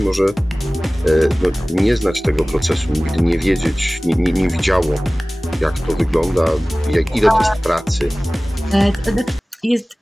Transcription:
Already playing: ambient pad E4 G4 F#5
0.05 cabasa
0.14 open hi-hat, cabasa
0.28 closed hi-hat, cabasa
0.37 kick, closed hi-hat, cabasa
0.51 wobble bass F#1, finger snap, cabasa
0.61 soft synth lead G4, open hi-hat, cabasa
0.75 wobble bass E2, closed hi-hat, cabasa
0.84 kick, snare, closed hi-hat, cabasa
0.99 cabasa
1.07 wobble bass D2, soft synth lead G4, open hi-hat, cabasa
1.21 soft synth lead G4, closed hi-hat, cabasa
1.31 kick, snare, closed hi-hat, cabasa
1.45 wobble bass E1, finger snap, cabasa
1.54 open hi-hat, cabasa
1.68 closed hi-hat, cabasa
1.78 kick, snare, closed hi-hat, cabasa
1.92 cabasa
2.01 open hi-hat, cabasa
2.15 closed hi-hat, cabasa
2.25 wobble bass E1, kick, closed hi-hat, cabasa
2.39 finger snap, cabasa
2.48 open hi-hat, cabasa
2.62 wobble bass E2, closed hi-hat, cabasa
2.71 kick, snare, closed hi-hat, cabasa
2.95 wobble bass D2, open hi-hat, cabasa
3.09 closed hi-hat, cabasa
3.18 kick, closed hi-hat, cabasa
3.32 wobble bass E1, finger snap, cabasa
3.42 open hi-hat, cabasa
3.56 closed hi-hat, cabasa
3.65 wobble bass E1, kick, snare, closed hi-hat, cabasa
3.80 cabasa
3.89 open hi-hat, cabasa
4.03 closed hi-hat, cabasa
4.12 kick, closed hi-hat, cabasa
4.26 wobble bass F#1, finger snap, cabasa
4.36 open hi-hat, cabasa
4.50 wobble bass E2, closed hi-hat, cabasa
4.59 kick, snare, closed hi-hat, cabasa
4.74 cabasa
4.82 wobble bass G1, open hi-hat, cabasa
4.96 closed hi-hat, cabasa
5.06 kick, snare, closed hi-hat, cabasa
5.20 finger snap, cabasa
5.29 open hi-hat, cabasa
5.43 wobble bass E2, closed hi-hat, cabasa
5.53 kick, snare, closed hi-hat, cabasa
5.67 cabasa
5.76 wobble bass E1, open hi-hat, cabasa
5.90 closed hi-hat, cabasa
6.00 wobble bass E1, kick, closed hi-hat, cabasa
6.14 finger snap, cabasa
6.23 open hi-hat, cabasa
6.37 wobble bass E2, closed hi-hat, cabasa
6.46 kick, snare, closed hi-hat, cabasa
6.70 wobble bass D2, soft synth lead A4, open hi-hat, cabasa
6.84 closed hi-hat, cabasa
6.92 ambient pad B4, kick, closed hi-hat, cabasa
7.07 wobble bass E1, finger snap, cabasa
7.17 open hi-hat, cabasa
7.31 soft synth lead B4, closed hi-hat, cabasa
7.40 wobble bass E1, kick, snare, closed hi-hat, cabasa
7.55 cabasa
7.64 open hi-hat, cabasa
7.77 closed hi-hat, cabasa
7.87 kick, closed hi-hat, cabasa
8.01 wobble bass F#1, finger snap, cabasa
8.10 open hi-hat, cabasa
8.24 wobble bass E2, soft synth lead A4, closed hi-hat, cabasa
8.34 soft synth lead A4, kick, snare, closed hi-hat, cabasa
8.49 cabasa
8.57 wobble bass D2, open hi-hat, cabasa
8.71 closed hi-hat, cabasa
8.81 kick, snare, closed hi-hat, cabasa
8.95 wobble bass E1, finger snap, cabasa
9.04 open hi-hat, cabasa
9.18 closed hi-hat, cabasa
9.28 kick, snare, closed hi-hat, cabasa

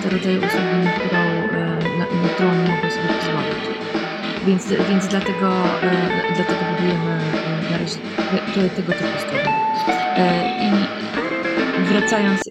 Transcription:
0.11 fingered electric bass A1, tonewheel organ G3 B3 C#4 F#4, kick, closed hi-hat
0.39 fingered electric bass A1, electric slide guitar A4, snare, closed hi-hat
0.53 fingered electric bass E2, electric slide guitar F#4, snare, closed hi-hat
0.82 fingered electric bass E2, snare, closed hi-hat
0.86 electric slide guitar A4
0.96 fingered electric bass G2, electric slide guitar B4, kick, snare
1.11 electric slide guitar A4, snare
1.25 fingered electric bass G2
1.39 fingered electric bass F#2, mid tom
1.53 mid tom
1.67 fingered electric bass F#2, floor tom
1.81 fingered electric bass A1, kick, closed hi-hat
1.85 electric slide guitar B4
2.10 fingered electric bass A1, snare, closed hi-hat
2.23 fingered electric bass E2, snare, closed hi-hat
2.41 electric slide guitar F#4
2.52 fingered electric bass E2, snare, closed hi-hat
2.66 fingered electric bass G2, electric slide guitar A4, kick, closed hi-hat
2.83 electric slide guitar A4
2.95 fingered electric bass G2, snare, closed hi-hat
3.08 fingered electric bass F#2, tonewheel organ F#3 A#3 C4 D#4 F4, snare, closed hi-hat
3.37 fingered electric bass F#2, tonewheel organ G3 B3 C#4 E4 F#4, snare, closed hi-hat
3.50 fingered electric bass A1, tonewheel organ G3 B3 C#4 E4 F#4, kick, snare, closed hi-hat
3.81 fingered electric bass A1, snare, closed hi-hat
3.94 fingered electric bass E2, snare, closed hi-hat
4.22 fingered electric bass E2, tonewheel organ G3 B3 C#4 E4 A4, snare, closed hi-hat
4.37 fingered electric bass G2, kick, closed hi-hat
4.65 fingered electric bass G2, snare, closed hi-hat
4.79 fingered electric bass F#2, snare, closed hi-hat
5.07 fingered electric bass F#2, snare, closed hi-hat
5.21 fingered electric bass A1, kick, closed hi-hat
5.26 electric slide guitar B4
5.50 fingered electric bass A1, snare, closed hi-hat
5.64 fingered electric bass E2, snare, closed hi-hat
5.82 electric slide guitar F#4
5.92 fingered electric bass E2, tonewheel organ G3 B3 C#4 E4 F#4, snare, closed hi-hat
6.06 fingered electric bass G2, electric slide guitar A4, kick, snare, closed hi-hat
6.24 electric slide guitar A4
6.35 fingered electric bass G2, snare, closed hi-hat
6.48 fingered electric bass F#2, snare, closed hi-hat
6.77 fingered electric bass F#2, tonewheel organ G3 B3 C#4 E4 F#4, snare, closed hi-hat
6.91 fingered electric bass A1, kick, snare, closed hi-hat
7.19 fingered electric bass A1, snare, closed hi-hat
7.33 fingered electric bass E2, snare, closed hi-hat
7.60 fingered electric bass E2, tonewheel organ G3 B3 C#4 E4 F#4, snare, closed hi-hat
7.75 fingered electric bass G2, kick, closed hi-hat
8.04 fingered electric bass G2, snare, closed hi-hat
8.17 fingered electric bass F#2, snare, closed hi-hat
8.45 fingered electric bass C#2, tonewheel organ A3 B3 C4 E4 F#4, snare, closed hi-hat
8.60 fingered electric bass D2, kick, closed hi-hat
8.89 fingered electric bass D2, electric slide guitar D5, snare, closed hi-hat
9.03 fingered electric bass A2, snare, closed hi-hat
9.30 fingered electric bass A2, snare, closed hi-hat
9.35 electric slide guitar D5
9.45 fingered electric bass C3, electric slide guitar A5, kick, closed hi-hat
9.73 fingered electric bass C3, snare, closed hi-hat
9.87 fingered electric bass B2, electric slide guitar F#5, snare, closed hi-hat
10.15 fingered electric bass B2, tonewheel organ A3 B3 C4 E4 F#4, snare, closed hi-hat
10.29 fingered electric bass D2, kick, closed hi-hat
10.58 fingered electric bass D2, snare, closed hi-hat
10.72 fingered electric bass A2, snare, closed hi-hat
11.00 fingered electric bass A2, snare, closed hi-hat
11.14 fingered electric bass C3, electric slide guitar E4 C5, kick, closed hi-hat
11.31 electric slide guitar E4 C5
11.42 fingered electric bass C3, electric slide guitar E4 C5, snare, closed hi-hat
11.56 fingered electric bass B2, electric slide guitar C4 A4, snare, closed hi-hat
11.73 electric slide guitar C4 A4
11.84 fingered electric bass B2, tonewheel organ A3 B3 C4 E4 F#4, electric slide guitar C4 A4, snare, closed hi-hat
11.98 fingered electric bass D2, electric slide guitar A4, kick, closed hi-hat
12.26 fingered electric bass D2, snare, closed hi-hat

